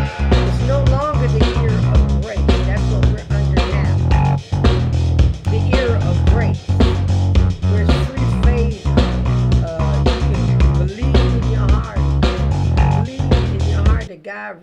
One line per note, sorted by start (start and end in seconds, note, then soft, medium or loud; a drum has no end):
0.05 open hi-hat soft
0.19 0.30 C#2 medium
0.19 closed hi-hat soft
0.31 0.54 B1 medium
0.31 kick loud
0.31 snare loud
0.46 closed hi-hat soft
0.59 0.93 B1 medium
0.59 open hi-hat medium
0.72 closed hi-hat soft
0.86 kick loud
0.86 closed hi-hat medium
1.01 closed hi-hat soft
1.13 1.35 C#2 medium
1.13 open hi-hat soft
1.28 closed hi-hat soft
1.40 kick loud
1.40 snare loud
1.54 1.65 C#2 medium
1.54 closed hi-hat soft
1.68 1.79 A#1 loud
1.68 open hi-hat medium
1.82 1.92 B1 medium
1.82 closed hi-hat soft
1.95 2.17 C#2 medium
1.95 kick loud
1.95 closed hi-hat medium
2.09 closed hi-hat soft
2.22 open hi-hat medium
2.37 2.49 C#2 medium
2.37 closed hi-hat soft
2.49 2.71 B1 medium
2.49 kick loud
2.49 snare loud
2.63 closed hi-hat soft
2.76 3.09 B1 loud
2.76 open hi-hat medium
2.90 closed hi-hat soft
3.03 kick loud
3.03 closed hi-hat medium
3.17 closed hi-hat soft
3.30 3.52 C#2 medium
3.30 open hi-hat medium
3.45 closed hi-hat soft
3.57 kick loud
3.57 snare loud
3.70 3.82 C#2 loud
3.70 closed hi-hat medium
3.84 3.95 F#1 loud
3.84 open hi-hat medium
3.98 4.11 E1 medium
3.98 closed hi-hat soft
4.11 4.33 F#1 loud
4.11 kick loud
4.11 closed hi-hat medium
4.25 closed hi-hat soft
4.38 open hi-hat medium
4.52 4.66 F#1 medium
4.52 closed hi-hat medium
4.64 4.87 E1 medium
4.64 kick loud
4.64 snare medium
4.79 closed hi-hat soft
4.92 5.26 E1 medium
4.92 open hi-hat medium
5.06 closed hi-hat soft
5.18 kick loud
5.18 closed hi-hat medium
5.33 closed hi-hat soft
5.46 5.68 F#1 medium
5.46 open hi-hat soft
5.60 closed hi-hat soft
5.73 kick medium
5.73 snare loud
5.87 5.98 F#1 medium
5.87 closed hi-hat soft
6.00 6.12 F#1 loud
6.00 open hi-hat medium
6.14 6.25 E1 medium
6.14 closed hi-hat soft
6.27 6.49 F#1 loud
6.27 kick loud
6.27 closed hi-hat medium
6.41 closed hi-hat soft
6.54 open hi-hat medium
6.69 6.79 F#1 loud
6.69 closed hi-hat medium
6.80 7.03 F#1 medium
6.80 kick loud
6.80 snare loud
6.95 closed hi-hat soft
7.08 7.31 F#1 medium
7.08 open hi-hat medium
7.22 closed hi-hat soft
7.35 7.47 F#2 medium
7.35 kick loud
7.35 closed hi-hat medium
7.50 closed hi-hat soft
7.62 7.78 F#2 medium
7.62 open hi-hat medium
7.77 7.88 E2 medium
7.77 closed hi-hat soft
7.89 8.01 C#2 medium
7.89 kick loud
7.89 snare loud
8.02 closed hi-hat soft
8.17 8.28 A#1 medium
8.17 open hi-hat medium
8.30 8.42 B1 medium
8.30 closed hi-hat soft
8.43 8.65 C#2 medium
8.43 kick loud
8.43 closed hi-hat medium
8.57 closed hi-hat soft
8.71 open hi-hat medium
8.85 8.96 C#2 medium
8.85 closed hi-hat soft
8.97 9.20 B1 medium
8.97 kick loud
8.97 snare loud
9.11 closed hi-hat soft
9.25 9.58 B1 medium
9.25 open hi-hat medium
9.38 closed hi-hat soft
9.51 kick loud
9.51 closed hi-hat medium
9.67 closed hi-hat soft
9.79 10.01 C#2 loud
9.79 open hi-hat medium
9.93 closed hi-hat soft
10.06 kick medium
10.06 snare loud
10.20 10.31 C#2 medium
10.20 closed hi-hat medium
10.34 10.45 A#1 loud
10.34 open hi-hat medium
10.48 10.58 B1 medium
10.48 closed hi-hat soft
10.60 10.82 C#2 loud
10.60 kick loud
10.60 closed hi-hat medium
10.74 closed hi-hat soft
10.88 open hi-hat medium
11.02 11.15 C#2 medium
11.02 closed hi-hat soft
11.14 11.37 B1 medium
11.14 kick loud
11.14 snare loud
11.29 closed hi-hat soft
11.42 11.75 B1 medium
11.42 open hi-hat medium
11.55 closed hi-hat soft
11.68 kick loud
11.68 closed hi-hat medium
11.83 closed hi-hat medium
11.96 12.18 C#2 medium
11.96 open hi-hat soft
12.10 closed hi-hat soft
12.23 kick loud
12.23 snare loud
12.36 12.48 C#2 medium
12.36 closed hi-hat soft
12.51 12.62 F#1 loud
12.51 open hi-hat medium
12.64 12.78 E1 medium
12.64 closed hi-hat soft
12.77 12.99 F#1 loud
12.77 kick loud
12.77 closed hi-hat medium
12.91 closed hi-hat soft
13.05 open hi-hat medium
13.19 13.32 F#1 medium
13.19 closed hi-hat soft
13.31 13.54 E1 medium
13.31 kick loud
13.31 snare loud
13.46 closed hi-hat soft
13.59 13.92 E1 medium
13.59 open hi-hat medium
13.72 closed hi-hat soft
13.85 kick loud
13.85 closed hi-hat medium
14.01 closed hi-hat medium